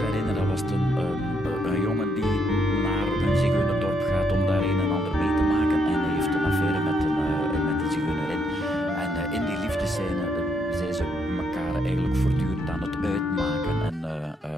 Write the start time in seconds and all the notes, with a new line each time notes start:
Already playing: A1 D3 C4 D#4 A4 C5
0.12 F4 G4
0.25 G1
0.39 G1 D#4
0.65 C2 G4
0.92 G4
1.17 A1 C4
1.44 A2 D4
1.70 A1 D#4
1.97 C4
2.22 G1 D4 F4 A4
2.49 G1 A#4
2.76 D#4
3.02 F4 C5
3.16 F1
3.27 F1 D#4 D5
3.54 A#1 G4
3.80 D5
4.08 G1 C4
4.34 G2 D4
4.60 G1 F4 A#4
4.87 D4 A4
5.13 D#2 D#4 G4 D5
5.40 D#2
5.66 D#4
5.92 D4 F4
6.06 D2
6.18 D2 D4 D#4
6.45 G2 G4
6.74 D#4
6.99 D#2 C4
7.26 D#3 D4
7.53 D#2 D4 D#4 G4
7.80 C4 D#4 A#4
8.07 D#2 D4 G4 A#4
8.34 D#4
8.48 G2
8.60 D4 D5
8.73 D#2
8.89 F5
9.14 D#2 F4
9.40 D#2 G4 D#5
9.67 D#2 F4 A4 D5
9.81 A1
9.94 D4 C5
10.07 D#2
10.20 F4 D5
10.47 D#2
10.73 F2 F4
10.99 D#2 D#4 G4 A#4
11.26 F4
11.40 D#2
11.53 D#4 C5
11.67 C2
11.79 A#4
12.06 C2 F4
12.33 D#2 G4
12.58 D#2 D4 A4
12.73 D#2
12.84 D4
12.99 F2
13.11 F4
13.37 D#3 C5
13.64 A1 F4 A4